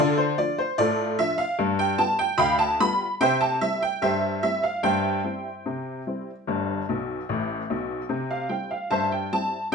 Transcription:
honky-tonk piano
Already playing: D3
0.00 F4 A4 D5
0.18 C5
0.38 F3 D4 F4 D5
0.58 C5
0.78 A2 F4 A4 D5
1.19 F3 D4 F4 E5
1.38 F5
1.59 G2
1.79 G5
1.98 G3 B3 F4 A5
2.19 G5
2.38 D2 F5 G5 B5
2.59 A5
2.80 G3 B3 F4 B5
3.21 C3 C5 E5 G5
3.41 A5
3.61 G3 C4 E4 E5
3.82 G5
4.02 G2 G4 C5 E5
4.43 G3 C4 E4 E5
4.63 F5
4.83 G2 C5 E5 G5
5.24 G3 C4 E4
5.66 C3
6.07 G3 C4 E4
6.47 G1 G2
6.89 B1 B2
7.29 A1 A2
7.70 B1 B2
8.09 C3
8.31 F5
8.49 G3 C4 E4 G5
8.71 F5
8.91 G2 C5 E5 A5
9.12 G5
9.33 G3 C4 E4 A5

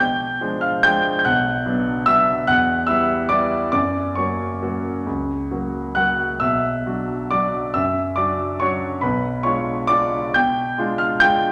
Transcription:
grand piano
Already playing: B2 G5 G6
0.41 F3 G#3 D4
0.61 F5 F6
0.83 F3 G#3 D4 G5 G6
1.19 G6
1.25 B1 F#5 F#6
1.66 F#3 B3 D4
2.06 F#3 B3 D4 E5 E6
2.47 E2 F#5 F#6
2.87 G3 B3 E4 E5 E6
3.29 G3 B3 E4 D5 D6
3.72 F#2 D5 D6
4.15 F#3 A#3 F#4 C#5 C#6
4.62 F#3 A#3 F#4
5.06 C#2
5.51 F#3 A#3 F#4
5.95 F#3 A#3 F#4 F#5 F#6
6.40 B1 E5 E6
6.86 F#3 D4 F#4
7.31 F#3 D4 F#4 D5 D6
7.74 F#2 E5 E6
8.16 F#3 D4 F#4 D5 D6
8.60 F#3 D4 F#4 C#5 C#6
9.01 B1 B4 B5
9.43 G#3 D4 F4 C#5 C#6
9.87 G#3 D4 F4 D5 D6
10.34 B2 G5 G6
10.78 G#3 D4 F4
10.98 F5 F6
11.20 G#3 D4 F4 G5 G6

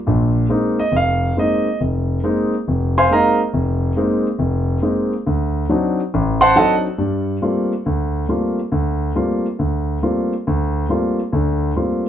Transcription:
grand piano
0.07 A#1 A#2
0.49 G#3 A#3 C4 D#4
0.79 D#5
0.92 F1
0.96 F5
1.37 G#3 A#3 C4 D#4 D#5
1.81 F1
2.24 G#3 A#3 C4 D#4
2.68 F1
2.98 C5 F5 G#5 C6
3.10 G#3 A#3 C4 D#4 A#4 D#5 F5 A#5
3.54 F1
3.96 G#3 A#3 C4 D#4
4.39 F1
4.82 G#3 A#3 C4 D#4
5.27 D2
5.69 F#3 C4 D4 D#4
6.14 A1
6.41 C5 F#5 A5 C6
6.55 F#3 C4 D4 D#4 A4 D#5 F#5 A5
6.98 G2 G3
7.42 G3 A3 A#3 C4 F4
7.86 D2
8.29 G3 A3 A#3 C4 F4
8.72 D2
9.15 G3 A3 A#3 C4 F4
9.59 D2
10.02 G3 A3 A#3 C4 F4
10.47 D2
10.89 G3 A3 A#3 C4 F4
11.33 D2 D3
11.76 G3 A3 A#3 C4 F4

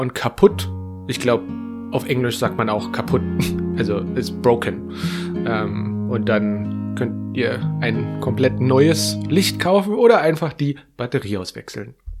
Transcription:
steel-string acoustic guitar
0.50 F#2
1.16 C#4
1.49 A#3
2.45 F#3
2.78 A#3 C#4 F#4
3.08 F2 F3 G#3 C#4 F4
3.74 C#4
4.07 G#3
5.03 F3
5.34 G#3 C#4 F4
5.68 G#2
6.32 D#4
6.65 C4
7.61 D#3
7.93 C4 D#4 G#4
8.26 G#2
8.91 D#4
9.25 C4

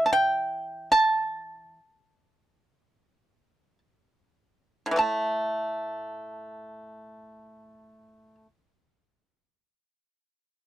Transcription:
pipa
Already playing: E3
0.06 A5
0.13 G5
0.92 A5
4.86 A2
4.91 E3
4.96 A3 A5

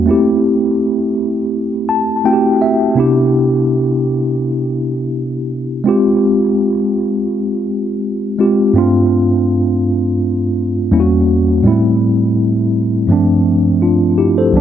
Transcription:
tine electric piano
0.06 A3 C4 E4
0.11 G4
1.89 A5
2.24 A3 C4 E4 F#4 G5
2.33 G4
2.62 E5
2.95 C3 B3 D4 E4
3.00 G4
5.84 G#3 C4 F4
5.89 G4
8.38 G#3 C4 F4 G4
8.74 G2 A3 C4 D4
8.78 F4
10.91 E2 G3 A#3 C#4 E4
11.00 F#4
11.63 A2 G3 G#3 C4
11.67 E4
11.72 A3
13.07 G2 F3 A3 C4
13.12 D4
13.82 D4 F4
14.18 E4 G4
14.38 A4 C5
14.52 C2 E3 G3 B3
14.57 D4

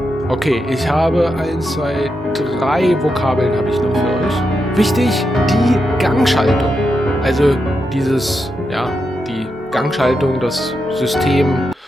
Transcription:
grand piano
Already playing: C#1 C#2 G#3 C#4 G#4 E5 C#6
0.09 F#4
0.23 C#1 C#2 G#4
0.37 G#2
0.51 G#3 C#4 C#6
0.65 E5
0.79 E1 E2 E5
0.94 C#6
1.08 G#3 C#4 G#4
1.22 F#4
1.37 E1 E2 G#4
1.51 E3
1.66 G#3 C#4 C#6
1.80 E5
1.94 G#1 G#2 D#5
2.09 B5
2.24 G#3 B3 D#4 G#4
2.37 F#4
2.52 G#1 G#2 G#4
2.66 D#2
2.80 G#3 B3 D#4 B5
2.94 D#5
3.09 B0 B1 D#5
3.22 G#5
3.37 G#3 B3 D#4 G#4
3.52 F#4
3.66 B0 B1 G#4
3.80 B2
3.94 G#3 B3 D#4 G#5
4.08 D#5
4.22 B0 B1 D5
4.36 F#5
4.51 G#3 D4 G#4
4.65 F#4
4.78 B0 B1 G#4
4.92 F#2
5.06 G#3 D4 F#5
5.20 D5
5.34 C1 C2 D#5
5.48 F#5
5.62 A3 D#4 A4
5.75 G#4
5.89 C1 C2 A4
6.04 C3
6.19 A3 D#4 F#5
6.33 D#5
6.47 C#1 C#2 C#5
6.62 F5
6.76 G#3 C#4 G#4
6.92 F#4
7.06 D1 D2 B4
7.22 F#5
7.36 F#3 B3 F#4
7.51 E4
7.66 C#1 C#2 C#5
7.82 A5
7.97 F#3 A3 F#4
8.12 E4
8.27 C#1 C#2 C#5
8.42 G#5
8.57 F3 G#3 F4
8.73 D4
8.86 F#1 F#2 F#4 F#5
9.02 F#4
9.16 E4
9.31 F#4
9.45 A3
9.59 F#4
9.72 A3 C#5 C#6
9.88 F#3
10.01 F#1 F#2 C5 C6
10.16 D#4
10.31 D4
10.44 D#4
10.57 A3 D#4 D#5
10.72 D#4
10.87 A3
11.01 F#3
11.14 F#1 F#2 F#4 F#5
11.29 C#4
11.44 B3
11.58 C#4

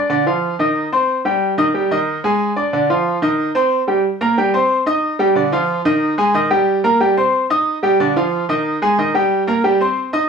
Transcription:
grand piano
0.10 D3 D4 D5
0.26 F3 F4 F5
0.59 D#3 D#4 D#5
0.92 C4 C5 C6
1.25 G3 G4 G5
1.58 D#3 D#4 D#5
1.74 G3 G4 G5
1.91 D#3 D#4 D#5
2.24 G#3 G#4 G#5
2.56 D4 D5 D6
2.73 D3 D4 D5
2.90 F3 F4 F5
3.22 D#3 D#4 D#5
3.55 C4 C5 C6
3.88 G3 G4 G5
4.21 A#3 A#4 A#5
4.38 G3 G4 G5
4.54 C4 C5 C6
4.87 D#4 D#5 D#6
5.19 G3 G4 G5
5.36 D3 D4 D5
5.52 F3 F4 F5
5.85 D#3 D#4 D#5
6.18 G#3 G#4 G#5
6.34 D#3 D#4 D#5
6.50 G3 G4 G5
6.84 A#3 A#4 A#5
7.00 G3 G4 G5
7.17 C4 C5 C6
7.50 D#4 D#5 D#6
7.83 G3 G4 G5
8.00 D3 D4 D5
8.16 F3 F4 F5
8.49 D#3 D#4 D#5
8.82 G#3 G#4 G#5
8.98 D#3 D#4 D#5
9.14 G3 G4 G5
9.47 A#3 A#4 A#5
9.64 G3 G4 G5
9.80 C4 C5 C6
10.13 D#4 D#5 D#6

